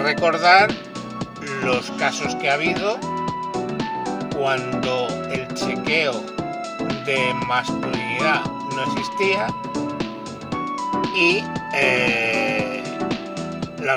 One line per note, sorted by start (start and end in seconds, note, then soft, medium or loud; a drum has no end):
0.00 0.15 D3 medium
0.00 0.15 F3 medium
0.00 0.15 A3 medium
0.00 0.16 A3 medium
0.00 0.15 C4 medium
0.00 0.16 C4 medium
0.00 0.15 E4 medium
0.00 0.95 D5 medium
0.00 0.16 F5 medium
0.00 2.23 E6 medium
0.07 closed hi-hat medium
0.17 0.55 B2 medium
0.17 0.55 C#3 loud
0.17 0.55 D3 medium
0.17 0.55 F#3 medium
0.17 2.23 F#3 medium
0.17 2.23 A3 medium
0.17 0.55 A3 medium
0.17 2.22 C#6 medium
0.17 kick loud
0.17 closed hi-hat medium
0.33 closed hi-hat soft
0.44 open hi-hat loud
0.58 0.66 B1 medium
0.58 1.44 B2 medium
0.58 1.45 C#3 medium
0.58 1.45 D3 medium
0.58 1.45 F#3 medium
0.58 1.45 A3 medium
0.58 closed hi-hat medium
0.69 kick loud
0.69 snare loud
0.69 closed hi-hat medium
0.84 closed hi-hat soft
0.95 1.35 B1 medium
0.95 snare soft
0.95 open hi-hat loud
1.10 closed hi-hat soft
1.21 kick loud
1.21 closed hi-hat medium
1.21 reverse cymbal medium
1.36 1.44 F#1 medium
1.36 closed hi-hat soft
1.47 open hi-hat loud
1.61 1.84 B2 loud
1.61 1.84 D3 medium
1.61 1.84 F#3 medium
1.61 1.84 A3 medium
1.61 1.84 C#4 loud
1.61 closed hi-hat soft
1.73 kick loud
1.73 snare loud
1.73 closed hi-hat medium
1.87 2.22 B2 medium
1.87 2.22 D3 medium
1.87 2.22 F#3 medium
1.87 2.22 A3 medium
1.87 2.22 C#4 medium
1.99 open hi-hat loud
2.14 closed hi-hat medium
2.24 2.35 E2 loud
2.24 2.36 E3 loud
2.24 2.36 G3 medium
2.24 6.34 G3 medium
2.24 2.36 B3 medium
2.24 2.36 D4 medium
2.24 6.34 F#4 medium
2.24 2.36 F#4 loud
2.24 4.29 D5 medium
2.24 2.52 F#5 medium
2.24 10.51 E6 medium
2.24 kick loud
2.24 closed hi-hat medium
2.40 closed hi-hat soft
2.50 3.04 E5 loud
2.50 open hi-hat loud
2.64 2.73 E1 medium
2.64 3.51 E3 medium
2.64 3.51 G3 medium
2.64 3.51 B3 medium
2.64 3.51 D4 medium
2.64 3.52 F#4 medium
2.64 closed hi-hat medium
2.64 high conga medium
2.76 kick loud
2.76 snare loud
2.76 closed hi-hat medium
2.91 closed hi-hat soft
3.02 3.49 E2 medium
3.02 3.54 B5 loud
3.02 open hi-hat loud
3.17 closed hi-hat soft
3.28 kick loud
3.28 closed hi-hat medium
3.43 closed hi-hat soft
3.53 3.65 B1 medium
3.53 3.65 E3 medium
3.53 3.65 G3 medium
3.53 3.65 B3 medium
3.53 3.65 D4 medium
3.53 3.65 F#4 loud
3.53 open hi-hat loud
3.69 3.87 D2 loud
3.69 closed hi-hat soft
3.80 4.07 A5 loud
3.80 kick loud
3.80 snare loud
3.80 closed hi-hat medium
3.80 high conga medium
3.95 4.03 B1 loud
4.05 4.29 E3 medium
4.05 4.29 G3 medium
4.05 4.29 B3 medium
4.05 4.29 D4 medium
4.05 4.29 F#4 medium
4.05 4.22 G5 loud
4.05 open hi-hat loud
4.05 high conga medium
4.20 6.12 E5 loud
4.20 closed hi-hat medium
4.20 low conga medium
4.31 4.68 E3 medium
4.31 4.68 G3 medium
4.31 4.69 B3 medium
4.31 4.69 D4 medium
4.31 4.69 F#4 loud
4.31 6.36 C#5 medium
4.31 kick loud
4.31 closed hi-hat medium
4.47 closed hi-hat soft
4.57 open hi-hat loud
4.57 low conga medium
4.71 4.80 E1 medium
4.71 5.58 E3 medium
4.71 5.58 G3 medium
4.71 5.59 B3 medium
4.71 5.59 D4 medium
4.71 5.59 F#4 medium
4.71 closed hi-hat medium
4.71 high conga medium
4.83 kick loud
4.83 snare loud
4.83 closed hi-hat medium
4.98 closed hi-hat soft
5.09 5.56 E2 medium
5.09 snare soft
5.09 open hi-hat loud
5.24 closed hi-hat soft
5.35 kick loud
5.35 closed hi-hat medium
5.50 closed hi-hat soft
5.50 low conga loud
5.60 5.81 B1 medium
5.60 5.84 E3 loud
5.60 5.84 G3 medium
5.60 5.84 B3 medium
5.60 5.84 D4 medium
5.60 5.84 G4 loud
5.60 open hi-hat loud
5.76 closed hi-hat soft
5.86 5.97 B1 medium
5.86 6.35 E3 medium
5.86 6.36 G3 medium
5.86 6.36 B3 medium
5.86 6.36 D4 medium
5.86 6.36 A4 medium
5.86 kick loud
5.86 snare loud
5.86 closed hi-hat medium
5.86 high conga loud
6.12 open hi-hat loud
6.12 high conga medium
6.27 closed hi-hat medium
6.38 6.49 D2 loud
6.38 6.50 D3 loud
6.38 6.50 F3 medium
6.38 8.43 F3 medium
6.38 6.50 A3 medium
6.38 8.43 C4 medium
6.38 6.50 C4 medium
6.38 6.50 E4 loud
6.38 8.43 E5 medium
6.38 6.66 F5 medium
6.38 kick loud
6.38 closed hi-hat medium
6.53 closed hi-hat soft
6.64 7.18 E5 loud
6.64 open hi-hat loud
6.78 6.87 A1 medium
6.78 7.65 D3 medium
6.78 7.65 F3 medium
6.78 7.65 A3 medium
6.78 7.65 C4 medium
6.78 7.65 E4 medium
6.78 closed hi-hat medium
6.78 high conga medium
6.90 kick loud
6.90 snare loud
6.90 closed hi-hat medium
7.05 closed hi-hat soft
7.16 7.63 D2 medium
7.16 7.68 B5 loud
7.16 open hi-hat loud
7.31 closed hi-hat soft
7.42 kick loud
7.42 closed hi-hat medium
7.57 closed hi-hat soft
7.67 7.79 A1 medium
7.67 7.79 D3 medium
7.67 7.79 F3 medium
7.67 7.79 A3 medium
7.67 7.79 C4 medium
7.67 7.79 E4 loud
7.67 open hi-hat loud
7.83 8.00 C2 loud
7.83 closed hi-hat soft
7.93 8.21 A5 loud
7.93 kick loud
7.93 snare loud
7.93 closed hi-hat medium
7.93 high conga loud
8.09 8.16 A1 loud
8.19 8.42 D3 medium
8.19 8.42 F3 medium
8.19 8.43 A3 medium
8.19 8.43 C4 medium
8.19 8.43 E4 medium
8.19 8.36 D6 loud
8.19 open hi-hat loud
8.19 high conga medium
8.34 10.26 B5 loud
8.34 closed hi-hat medium
8.34 low conga medium
8.45 8.82 B2 medium
8.45 8.82 D3 medium
8.45 10.50 D3 medium
8.45 8.82 F#3 medium
8.45 10.50 A3 medium
8.45 8.83 A3 medium
8.45 8.83 C#4 loud
8.45 10.50 C#5 medium
8.45 kick loud
8.45 closed hi-hat medium
8.60 closed hi-hat soft
8.71 open hi-hat loud
8.71 low conga medium
8.85 8.94 B1 medium
8.85 9.72 B2 medium
8.85 9.72 D3 medium
8.85 9.72 F#3 medium
8.85 9.72 A3 medium
8.85 9.73 C#4 medium
8.85 closed hi-hat medium
8.85 high conga medium
8.97 kick loud
8.97 snare loud
8.97 closed hi-hat medium
9.12 closed hi-hat soft
9.23 9.70 B1 medium
9.23 snare soft
9.23 open hi-hat loud
9.38 closed hi-hat soft
9.49 kick loud
9.49 closed hi-hat medium
9.64 closed hi-hat soft
9.64 low conga medium
9.74 9.94 F#1 medium
9.74 9.98 B2 loud
9.74 9.98 D3 medium
9.74 9.98 F#3 medium
9.74 9.98 A3 medium
9.74 9.98 D4 loud
9.74 open hi-hat loud
9.89 closed hi-hat soft
10.00 10.49 B2 medium
10.00 10.49 D3 medium
10.00 10.49 F#3 medium
10.00 10.50 A3 medium
10.00 10.50 E4 medium
10.00 kick loud
10.00 snare loud
10.00 closed hi-hat medium
10.00 high conga loud
10.26 10.37 F#1 medium
10.26 open hi-hat loud
10.26 high conga medium
10.41 10.49 F#1 medium
10.41 closed hi-hat medium
10.52 10.63 E2 loud
10.52 10.63 E3 loud
10.52 10.64 G3 medium
10.52 13.87 G3 medium
10.52 10.64 B3 medium
10.52 10.64 D4 medium
10.52 13.87 E4 medium
10.52 10.64 F#4 loud
10.52 13.87 D5 medium
10.52 10.80 C#6 loud
10.52 13.87 E6 medium
10.52 kick loud
10.52 closed hi-hat medium
10.67 closed hi-hat soft
10.78 11.31 B5 loud
10.78 open hi-hat loud
10.92 11.01 E1 medium
10.92 11.78 E3 medium
10.92 11.79 G3 medium
10.92 11.79 B3 medium
10.92 11.79 D4 medium
10.92 11.79 F#4 medium
10.92 closed hi-hat medium
10.92 high conga medium
11.04 kick loud
11.04 snare loud
11.04 closed hi-hat medium
11.19 closed hi-hat soft
11.30 11.77 E2 medium
11.30 12.09 A5 loud
11.30 open hi-hat loud
11.45 closed hi-hat soft
11.55 kick loud
11.55 closed hi-hat medium
11.71 closed hi-hat soft
11.81 11.92 B1 medium
11.81 11.93 E3 medium
11.81 11.93 G3 medium
11.81 11.93 B3 medium
11.81 11.93 D4 medium
11.81 11.93 F#4 loud
11.81 open hi-hat loud
11.96 12.14 D2 loud
11.96 closed hi-hat soft
12.07 12.58 G5 loud
12.07 kick loud
12.07 snare loud
12.07 closed hi-hat medium
12.07 high conga medium
12.22 12.30 B1 loud
12.33 12.56 E3 medium
12.33 12.56 G3 medium
12.33 12.56 B3 medium
12.33 12.56 D4 medium
12.33 12.57 F#4 medium
12.33 open hi-hat loud
12.33 high conga medium
12.48 closed hi-hat medium
12.48 low conga medium
12.59 12.96 E3 medium
12.59 12.96 G3 medium
12.59 12.96 B3 medium
12.59 12.96 D4 medium
12.59 12.96 F#4 loud
12.59 13.58 E5 medium
12.59 kick loud
12.59 closed hi-hat medium
12.74 closed hi-hat soft
12.85 open hi-hat loud
12.85 low conga medium
12.99 13.08 E1 medium
12.99 13.86 E3 medium
12.99 13.86 G3 medium
12.99 13.86 B3 medium
12.99 13.86 D4 medium
12.99 13.87 F#4 medium
12.99 closed hi-hat medium
12.99 high conga medium
13.11 kick loud
13.11 snare loud
13.11 closed hi-hat medium
13.26 closed hi-hat soft
13.37 13.84 E2 medium
13.37 snare soft
13.37 open hi-hat loud
13.52 closed hi-hat soft
13.62 kick loud
13.62 closed hi-hat medium
13.78 closed hi-hat soft
13.78 low conga medium